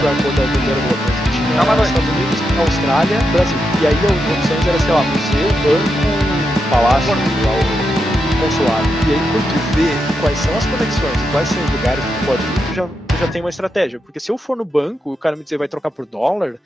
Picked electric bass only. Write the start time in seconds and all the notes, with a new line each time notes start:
0.02 D2
0.20 D2
0.54 D2
0.72 D2
0.90 A2
1.08 A2
1.25 C2
1.45 C2
1.62 C2
1.96 C2
2.15 C2
2.32 G2
2.49 G2
2.67 A1
2.85 A1
3.04 A1
3.38 A1
3.57 A1
3.74 E2
3.91 E2
4.09 D2
4.27 D2
4.44 D2
4.79 D2
4.98 D2
5.15 A2
5.32 A2
5.50 D2
5.69 D2
5.86 D2
6.21 D2
6.39 D2
6.56 A2
6.74 A2
6.91 C2
7.09 C2
7.26 C2
7.61 C2
7.79 C2
7.97 G2
8.14 D#2
8.32 E1
8.49 E1
8.67 E1
9.02 E1
9.20 E1
9.38 B1
9.56 B1
9.73 D2
9.92 D2
10.09 D2
10.26 A1
10.44 A1
10.62 D2
10.80 D2
10.97 A2
11.15 D2
11.33 D2
11.50 D2
11.68 D2
11.86 D2
12.03 A2
12.21 D2
12.39 D#2
12.57 E1
13.10 E1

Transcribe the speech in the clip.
qual é a cor da bandeira do outro, mas tinha Camarões. Estados Unidos, Austrália, Brasil. E aí as opções eram, sei lá, museu, banco, palácio, Porto. lá o, o consulado. E aí quando tu vê quais são as conexões e quais são os lugares que tu pode ir, tu já, tu já tem uma estratégia. Porque se eu for no banco e o cara me dizer vai trocar por dólar,